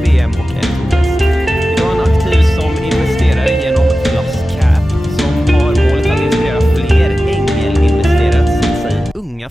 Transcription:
<<
  \new Staff \with { instrumentName = "Ambient pad" } { \time 4/4 \key f \major \tempo 4 = 105 << { <f'' a''>1~ | <f'' a''>1 | g'1~ | g'1 | } \\ { e''1 | d''1 | f''1 | g''1 | } >> }
  \new Staff \with { instrumentName = "Electric slide guitar" } { \time 4/4 \key f \major r4. f'8 g'8 a'4. | a'2 c''4. r8 | r4. f'8 g'8 a'4. | g'2 f'4. r8 | }
  \new Staff \with { instrumentName = "Clean electric guitar" } { \time 4/4 \key f \major f,8 e8 c'8 a8 c'8 a8 c'8 a8 | f,8 e8 c'8 a8 c'8 a8 c'8 a8 | g,8 f8 d'8 bes8 d'8 bes8 c'16 d'16 bes8 | g,8 f8 d'8 bes8 d'8 bes8 d'8 bes8 | }
  \new Staff \with { instrumentName = "Picked electric bass" } { \clef bass \time 4/4 \key f \major f,,8. e,,16 c,8 a,,4 f,,8 a,,8 g,,8 | f,,8. f,,16 c,8 c,8. r16 f,,8 e,,8 f,,8 | g,,8. f,,16 d,8 bes,,4 g,,8 bes,,8 a,,8 | g,,8. g,,16 d,8 e,8 d,8 a,,8 bes,,16 r16 g,,16 bes,,16 | }
  \new DrumStaff \with { instrumentName = "Drums" } \drummode { \time 4/4 <hh bd>16 hh16 hh16 hh16 <hh sn>8 <hh bd sn>16 hh16 <hh bd>16 hh16 hh16 hh16 <hh sn>8 <hh bd>16 hh16 | <hh bd>16 hh16 hh16 hh16 <hh sn>8 <hh bd>16 hh16 hh16 hh16 <hh bd>16 hh16 <hh sn>8 hh16 hh16 | <hh bd>16 hh16 hh16 hh16 <hh sn>8 <hh bd sn>16 hh16 <hh bd>16 hh16 hh16 hh16 <hh sn>8 <hh bd>16 hh16 | <hh bd>8 hh16 hh16 <hh sn>16 hh16 <hh bd>16 hh16 <hh bd>16 hh16 <hh bd>16 hh16 <hh sn>16 hh16 hh16 hh16 | }
>>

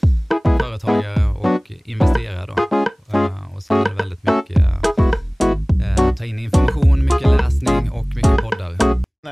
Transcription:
<<
  \new Staff \with { instrumentName = "Synth stab" } { \time 4/4 \key fis \minor \tempo 4 = 106 r8 <e' gis'>16 <gis b e' gis'>16 r8 <gis b e' gis'>16 r8. <fis b d' fis'>16 r8. <fis b d' e'>16 r16 | r8 <eis' gis'>16 <gis cis' eis' gis'>16 r8 <gis cis' eis' gis'>16 r8. <a cis' fis' gis'>16 r8. <a cis' fis' a'>16 r16 | r8 <e' gis'>16 <gis b e' fis'>16 r8 <gis b e' fis'>16 r8. <fis b d' fis'>16 r8. <fis b d' fis'>16 r16 | r8 <eis' gis'>16 <gis cis' eis' gis'>16 r8 <gis cis' eis' gis'>16 r8. <a cis' fis' gis'>16 r8. <a cis' fis' gis'>16 r16 | }
  \new Staff \with { instrumentName = "Sub bass" } { \clef bass \time 4/4 \key fis \minor r1 | r1 | e,,8. e,,8. gis,,8 b,,4 r8 b,,8 | cis,8. cis,8. gis,,8 fis,,4 r8 b,,8 | }
  \new DrumStaff \with { instrumentName = "Drums" } \drummode { \time 4/4 bd8 ss16 bd16 ss4 bd4 r8 bd16 ss16 | r8 ss8 ss4 r8. ss16 ss8 ss8 | bd8 <hh ss>16 bd16 ss8 hh8 bd8 hh8 r8 <hh bd>16 ss16 | bd8 hh16 bd16 ss8 hh8 r8 <hh bd>16 ss16 ss8 <hh ss>8 | }
>>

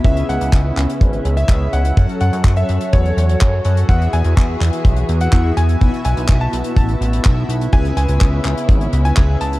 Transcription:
<<
  \new Staff \with { instrumentName = "Electric grand piano" } { \time 4/4 \key cis \minor \tempo 4 = 125 e''8 fis''8 r4. r16 e''8 r16 fis''8~ | fis''16 r16 fis''8 r16 e''8 r16 cis''4.~ cis''16 r16 | fis''8 gis''8 r4. r16 fis''8 r16 gis''8~ | gis''16 r16 gis''8 r16 a''8 r16 a''4.~ a''16 r16 |
gis''8 gis''8 r4. r16 gis''8 r16 a''8 | }
  \new Staff \with { instrumentName = "Analog polysynth" } { \time 4/4 \key cis \minor <cis cis' gis' b' e''>2. <cis cis' gis' b' e''>4 | <fis cis' fis' a' fis''>2. r8 <cis' fis' a' fis''>8 | <e b fis' gis' e''>2. <e b fis' gis' e''>4 | <b, b e' fis' e''>2. <b, b e' fis' e''>4 |
<cis cis' gis' b' e''>2. <cis cis' gis' b' e''>4 | }
  \new Staff \with { instrumentName = "String section" } { \time 4/4 \key cis \minor <b cis' e'>1 | <fis fis' a' cis''>1 | <e e' gis'>1 | b1 |
<b cis' e'>1 | }
  \new Staff \with { instrumentName = "Analog synth bass" } { \clef bass \time 4/4 \key cis \minor cis,8 cis,16 cis,16 cis,8 cis,16 r16 gis,,8 cis,8 cis,8 cis,8 | fis,16 r16 fis,16 fis,16 fis,8 fis,16 r16 e,8 e,8 fis,8 fis,8 | e,8 e,16 e,16 e,8 e,16 r16 b,,8 e,8 e,8 e,8 | b,,16 r16 b,,16 b,,16 b,,8 b,,16 r16 a,,8 a,,8 b,,8 b,,8 |
cis,8 cis,16 cis,16 cis,8 cis,16 r16 gis,,8 cis,8 cis,8 cis,8 | }
  \new DrumStaff \with { instrumentName = "Drums" } \drummode { \time 4/4 <hh bd>16 hh16 hh16 hh16 <hc hh bd>8 <hc hh>16 hh16 <hh bd>16 hh16 hh16 hh16 <hc hh bd>8 hh16 hh16 | <hh bd>16 hh16 hh16 hh16 <hc hh bd>16 hh16 hh16 hh16 <hh bd>16 hh16 hh16 hh16 <hc hh bd>8 hh16 hh16 | <hh bd>16 hh16 hh16 hh16 <hc hh bd>8 <hc hh>16 hh16 <hh bd>16 hh16 hh16 hh16 <hc hh bd>8 hh16 hh16 | <hh bd>16 hh16 hh16 hh16 <hc hh bd>8 hh16 hh16 <hh bd>16 hh16 hh16 hh16 <hc hh bd>8 hh16 hh16 |
<hh bd>16 hh16 hh16 hh16 <hc hh bd>8 <hc hh>16 hh16 <hh bd>16 hh16 hh16 hh16 <hc hh bd>8 hh16 hh16 | }
>>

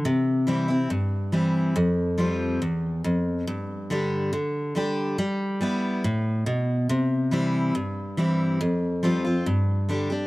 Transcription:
\new Staff \with { instrumentName = "Steel-string acoustic guitar" } { \clef bass \time 4/4 \key c \lydian \tempo 4 = 140 << { r4 <e g c' e'>8 <c' e'>8 r4 <e g c' e'>4 | r4 <f g c' f'>4 r2 | r4 <d g d' g'>4 r4 <d g d' g'>4 | r4 <g b e'>4 r2 |
r4 <e g c' e'>4 r4 <e g c' e'>4 | r4 <f g c' f'>8 <c' f'>8 r4 <d g d' g'>8 <d' g'>8 | } \\ { c2 g,2 | f,2 e,4 f,4 | g,2 d2 | g2 a,4 b,4 |
c2 g,2 | f,2 g,2 | } >> }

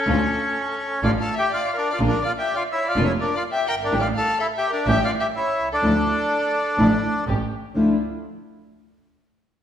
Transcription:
<<
  \new Staff \with { instrumentName = "Violin" } { \time 4/4 \key d \minor \tempo 4 = 125 a'2 \tuplet 3/2 { d''8 f''8 e''8 d''8. bes'8 d''16~ } | \tuplet 3/2 { d''16 bes'8 d''8 e''16~ e''16 d''8 cis''8 d''16~ d''16 cis''8 bes'8 d''16~ d''16 e''8 g''8 bes'16~ } | \tuplet 3/2 { bes'16 d''8 f''8. a'8 e''8 bes'8 e''8 d''8 e''8 } cis''8. a'16~ | a'2. r4 |
r1 | }
  \new Staff \with { instrumentName = "Bandoneon" } { \time 4/4 \key d \minor <cis' cis''>2 \tuplet 3/2 { <f' f''>8 <a' a''>8 <g' g''>8 <f' f''>8. <d' d''>8 <f' f''>16~ } | \tuplet 3/2 { <f' f''>16 <d' d''>8 <f' f''>8 <g' g''>16~ <g' g''>16 <f' f''>8 <e' e''>8 <f' f''>16~ <f' f''>16 <e' e''>8 <d' d''>8 <f' f''>16~ <f' f''>16 <g' g''>8 <bes' bes''>8 <d' d''>16~ } | \tuplet 3/2 { <d' d''>16 <f' f''>8 <a' a''>8. <e' e''>8 <g' g''>8 <d' d''>8 <g' g''>8 <f' f''>8 <g' g''>8 } <e' e''>8. <d' d''>16~ | <d' d''>2. r4 |
r1 | }
  \new Staff \with { instrumentName = "String section" } { \time 4/4 \key d \minor <a d' f'>8 r4. <a d' f'>8 r4. | <bes d' f'>8 r4. <bes d' f'>8 r4. | <a d' g'>8 r4. <a cis' g'>8 r4. | <f d' e'>8 r4. <f d' e'>8 r8 <a cis' g'>8 r8 |
<d' e' f'>8 r2. r8 | }
  \new Staff \with { instrumentName = "Nylon-string guitar" } { \time 4/4 \key d \minor <d a d' f'>8 r4. <d a d' f'>8 r4. | <d bes d' f'>8 r4. <d bes d' f'>8 r4. | <d g d' e'>8 r4. <e g cis' e'>8 r4. | <d f a d' e'>8 r4. <d f a d' e'>8 r4. |
<d f a d' e'>8 r2. r8 | }
  \new Staff \with { instrumentName = "Double bass" } { \clef bass \time 4/4 \key d \minor d,8 r4. a,,8 r4. | bes,,8 r4. f,,8 r4 g,,8 | a,,8 r4. a,,8 r4 c,8 | d,8 r4. a,,8 r8 a,,8 r8 |
d,8 r2. r8 | }
>>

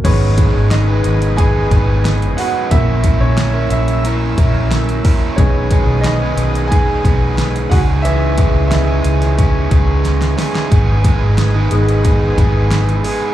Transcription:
<<
  \new Staff \with { instrumentName = "Analog synth pad" } { \time 4/4 \key gis \minor \tempo 4 = 90 << { dis'''1 | e'''1 | dis'''1~ | dis'''1 |
dis'''1 | } \\ { <b' dis'' gis''>1 | <cis'' e'' ais''>1 | <b' dis'' gis''>2.~ <b' dis'' gis''>8 <cis'' gis''>8~ | <cis'' gis''>1 |
<b' dis'' gis''>1 | } >> }
  \new Staff \with { instrumentName = "Grand piano" } { \time 4/4 \key gis \minor <cis' cis''>4 <dis' dis''>4 <gis' gis''>4. <fis' fis''>8 | e''8. <cis' cis''>8. <e' e''>2 r8 | <cis' cis''>4 <dis' dis''>4 <gis' gis''>4 r8 <fis' fis''>8 | <e e''>4 <gis' e''>2 r4 |
r1 | }
  \new Staff \with { instrumentName = "Grand piano" } { \time 4/4 \key gis \minor <gis b dis'>8 r2. r8 | <ais cis' e'>1 | <gis b dis'>2.~ <gis b dis'>8 r8 | r4 <e cis' dis''>4. r4. |
r4. <gis b dis'>4. r4 | }
  \new Staff \with { instrumentName = "Overdriven electric guitar" } { \time 4/4 \key gis \minor <gis b dis' b'>8 <gis, dis gis b dis' b'>8. <gis, dis gis b dis' b'>8. <gis b dis' b'>8 <gis b dis' b'>4 <gis b dis' b'>8 | <ais cis' e' ais'>8 <ais cis' e' ais'>8. <ais cis' e' ais'>8. <ais cis' e' ais'>8 <ais cis' e' ais'>4 <ais cis' e' ais'>8 | <gis b dis' gis'>8 <b, dis gis b dis' gis'>8. <b, dis gis b dis' gis'>8. <gis b dis' gis'>8 <gis b dis' gis'>4 <gis cis' dis' gis'>8 | <gis cis' dis' gis'>8 <cis e gis cis' dis' gis'>8. <cis e gis cis' dis' gis'>8. <gis cis' dis' gis'>8 <gis cis' dis' gis'>4 <gis cis' dis' gis'>8 |
<gis b dis' gis'>8 <gis, dis gis b dis' gis'>8. <gis, dis gis b dis' gis'>8. <gis b dis' gis'>8 <gis b dis' gis'>4 <gis b dis' gis'>8 | }
  \new Staff \with { instrumentName = "Fingered electric bass" } { \clef bass \time 4/4 \key gis \minor gis,,8. gis,,8. gis,,4 gis,,4 r8 | ais,,8. ais,,8. ais,,4 ais,,4 r8 | b,,8. b,,8. b,,4 b,,4 cis,8~ | cis,8. cis,8. cis,4 cis,4 r8 |
gis,,8. gis,,8. gis,,4 gis,,4 r8 | }
  \new DrumStaff \with { instrumentName = "Drums" } \drummode { \time 4/4 <cymc hh bd>8 <hh bd>8 <hh sn>8 hh16 hh16 <hh bd>8 <hh bd>8 <hh sn>16 hh16 hho8 | <hh bd>8 <hh bd>8 <hh sn>8 hh16 hh16 hh8 <hh bd>8 <hh sn>16 hh16 <hho bd>8 | <hh bd>8 <hh bd>8 <hh sn>8 hh16 hh16 <hh bd>8 <hh bd>8 <hh sn>16 hh16 <hho bd>8 | hh8 <hh bd>8 <hh sn>8 hh16 <hh sn>16 <hh bd>8 <hh bd>8 <hh sn>16 <hh sn>16 <hho sn>16 sn16 |
<hh bd>8 <hh bd>8 <hh sn>8 hh16 hh16 <hh bd>8 <hh bd>8 <hh sn>16 hh16 hho8 | }
>>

